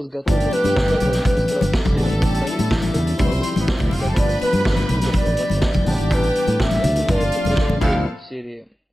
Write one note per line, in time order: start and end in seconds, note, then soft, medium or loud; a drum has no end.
0.26 0.45 G1 loud
0.26 1.93 F3 medium
0.26 1.94 A3 medium
0.26 1.95 B3 medium
0.26 1.95 D4 medium
0.26 1.70 G4 medium
0.26 7.77 G4 medium
0.26 3.16 D5 medium
0.26 0.54 D5 loud
0.26 1.96 F5 medium
0.26 1.70 G5 medium
0.26 1.96 B5 medium
0.26 kick loud
0.26 closed hi-hat medium
0.26 muted conga soft
0.40 closed hi-hat soft
0.51 1.25 B4 loud
0.51 closed hi-hat medium
0.51 muted conga soft
0.64 0.73 G2 medium
0.64 closed hi-hat soft
0.64 high conga medium
0.76 0.94 G1 medium
0.76 kick medium
0.76 snare loud
0.88 closed hi-hat medium
0.88 high conga medium
1.00 1.18 B1 medium
1.00 closed hi-hat medium
1.00 muted conga soft
1.00 low conga medium
1.13 snare soft
1.13 closed hi-hat soft
1.25 1.75 B4 medium
1.25 kick loud
1.25 closed hi-hat medium
1.25 high conga medium
1.37 1.46 A1 medium
1.37 closed hi-hat soft
1.48 closed hi-hat medium
1.48 muted conga soft
1.61 1.71 G1 medium
1.61 closed hi-hat medium
1.61 high conga medium
1.73 2.24 A4 medium
1.73 kick loud
1.73 snare loud
1.85 1.95 F1 medium
1.85 kick medium
1.85 closed hi-hat soft
1.85 high conga medium
1.95 2.07 A1 medium
1.95 3.15 E3 medium
1.95 3.16 G3 medium
1.95 3.17 B3 medium
1.95 2.04 C#4 medium
1.95 3.18 A5 medium
1.95 3.18 B5 medium
1.95 open hi-hat medium
1.95 low conga medium
1.99 2.94 A4 medium
1.99 2.94 A5 medium
2.04 3.20 D4 medium
2.09 2.19 G#1 medium
2.09 closed hi-hat soft
2.22 2.40 A1 loud
2.22 2.47 G4 medium
2.22 kick loud
2.22 closed hi-hat medium
2.22 muted conga soft
2.34 closed hi-hat soft
2.47 3.89 E4 medium
2.47 closed hi-hat medium
2.59 2.68 A2 loud
2.59 closed hi-hat soft
2.59 high conga medium
2.70 2.88 A1 loud
2.70 kick loud
2.70 snare loud
2.70 muted conga soft
2.82 closed hi-hat medium
2.82 high conga medium
2.94 3.13 E2 medium
2.94 closed hi-hat medium
2.94 low conga medium
3.07 closed hi-hat soft
3.18 3.28 D2 loud
3.18 4.13 F3 medium
3.18 4.14 G3 medium
3.18 4.15 C4 medium
3.18 4.15 E4 medium
3.18 3.54 C5 medium
3.18 4.16 E5 medium
3.18 5.84 G5 medium
3.18 3.54 C6 loud
3.18 4.16 C6 medium
3.18 kick loud
3.18 closed hi-hat medium
3.18 high conga medium
3.31 3.40 C2 loud
3.31 closed hi-hat soft
3.43 closed hi-hat medium
3.43 muted conga soft
3.56 3.65 A1 medium
3.56 closed hi-hat soft
3.56 high conga medium
3.60 3.68 B3 medium
3.60 3.68 B4 medium
3.67 3.76 C4 medium
3.67 3.76 C5 medium
3.67 kick loud
3.67 snare loud
3.67 muted conga soft
3.77 3.89 D2 medium
3.77 3.84 D4 medium
3.77 3.85 D5 medium
3.77 kick loud
3.77 closed hi-hat soft
3.77 high conga medium
3.86 3.93 E4 medium
3.86 3.93 E5 medium
3.91 4.01 F1 medium
3.91 4.00 F4 medium
3.91 4.00 F5 medium
3.91 open hi-hat medium
3.91 muted conga soft
3.91 low conga medium
4.00 4.09 G4 medium
4.00 4.09 G5 medium
4.00 closed hi-hat soft
4.05 4.13 F#1 medium
4.05 4.17 A4 medium
4.05 4.16 A5 medium
4.14 4.34 G1 medium
4.14 5.82 F3 medium
4.14 5.83 A3 medium
4.14 4.22 A#3 medium
4.14 5.84 D4 medium
4.14 5.59 B4 loud
4.14 5.85 D5 medium
4.14 5.60 B5 loud
4.14 5.85 B5 medium
4.14 kick loud
4.14 closed hi-hat medium
4.19 5.85 B3 medium
4.19 4.40 D5 loud
4.29 closed hi-hat soft
4.40 4.87 B4 loud
4.40 closed hi-hat medium
4.40 muted conga soft
4.53 4.62 G2 loud
4.53 closed hi-hat soft
4.53 high conga medium
4.65 4.83 G1 medium
4.65 kick loud
4.65 snare loud
4.77 closed hi-hat medium
4.77 high conga medium
4.89 5.07 B1 medium
4.89 closed hi-hat medium
4.89 muted conga soft
4.89 low conga medium
5.01 snare soft
5.01 closed hi-hat medium
5.13 5.60 D5 loud
5.13 kick loud
5.13 closed hi-hat medium
5.13 high conga medium
5.25 5.35 A1 medium
5.25 closed hi-hat soft
5.37 closed hi-hat medium
5.50 5.59 G1 medium
5.50 closed hi-hat soft
5.50 high conga medium
5.62 6.15 D5 medium
5.62 kick loud
5.62 snare loud
5.62 muted conga soft
5.73 5.83 F1 medium
5.73 kick loud
5.73 closed hi-hat soft
5.73 high conga medium
5.84 5.96 A1 medium
5.84 7.04 E3 medium
5.84 7.05 G3 medium
5.84 7.06 B3 medium
5.84 7.06 D4 medium
5.84 6.82 G4 medium
5.84 7.07 D5 medium
5.84 6.82 G5 loud
5.84 7.79 A5 medium
5.84 7.07 B5 medium
5.84 open hi-hat medium
5.84 low conga medium
5.98 6.11 G#1 medium
5.98 closed hi-hat soft
6.11 6.29 A1 loud
6.11 6.63 B4 loud
6.11 kick loud
6.11 closed hi-hat medium
6.11 muted conga soft
6.23 closed hi-hat soft
6.35 closed hi-hat medium
6.47 6.56 A2 loud
6.47 closed hi-hat soft
6.47 high conga medium
6.60 6.77 A1 medium
6.60 7.12 E5 loud
6.60 kick loud
6.60 snare loud
6.60 muted conga soft
6.71 closed hi-hat medium
6.71 high conga medium
6.84 7.01 D2 loud
6.84 closed hi-hat medium
6.84 muted conga soft
6.84 low conga medium
6.96 closed hi-hat medium
7.06 7.17 G1 loud
7.06 7.78 F3 medium
7.06 7.79 A3 medium
7.06 7.79 C4 medium
7.06 7.14 C#4 medium
7.06 7.80 F4 medium
7.06 7.80 F5 loud
7.06 7.81 F5 medium
7.06 7.81 C6 medium
7.06 kick loud
7.06 closed hi-hat medium
7.06 muted conga soft
7.06 high conga medium
7.11 7.83 D4 medium
7.11 7.81 D5 medium
7.20 7.29 G1 medium
7.20 closed hi-hat soft
7.32 closed hi-hat medium
7.45 7.53 F1 medium
7.45 closed hi-hat soft
7.45 high conga medium
7.57 kick loud
7.57 snare medium
7.57 muted conga soft
7.69 7.78 A1 loud
7.69 high conga medium
7.69 low conga medium
7.81 8.04 D2 loud
7.81 8.04 D3 medium
7.81 8.04 F3 medium
7.81 8.04 G3 medium
7.81 8.03 C4 medium
7.81 8.04 C4 medium
7.81 8.05 C4 medium
7.81 8.03 E4 medium
7.81 8.04 F4 medium
7.81 8.04 A4 medium
7.81 8.04 E5 medium
7.81 8.03 F5 medium
7.81 8.04 F5 medium
7.81 8.04 G5 medium
7.81 kick medium
7.81 crash medium
7.81 high conga medium